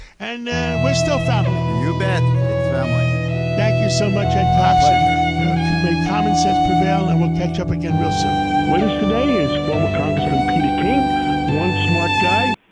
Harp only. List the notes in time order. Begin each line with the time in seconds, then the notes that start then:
0.51 E2
0.75 B2
1.00 D#4
1.24 B2
1.48 F#4
1.71 B2
1.93 D#4
2.17 B2
2.41 E2
2.65 D#4
2.88 B2
3.11 D#4
3.34 F#4
3.57 B2
3.79 D#4
4.02 B2
4.24 E2
4.47 E3
4.70 D4
4.93 E3
5.15 F#4
5.38 E3
5.60 D4
5.84 E3
6.06 E2
6.29 D4
6.51 E3
6.75 D4
6.98 F#4
7.20 E3
7.43 D4
7.66 E3
7.89 G1
8.12 D2
8.35 B3
8.58 D2
8.80 F#4
9.04 D2
9.27 B3
9.50 D2
9.73 G1
9.94 B3
10.17 D2
10.39 B3
10.61 F#4
10.84 D2
11.05 B3
11.28 D2
11.49 G1
11.73 G2
11.95 C4
12.17 G2
12.41 F4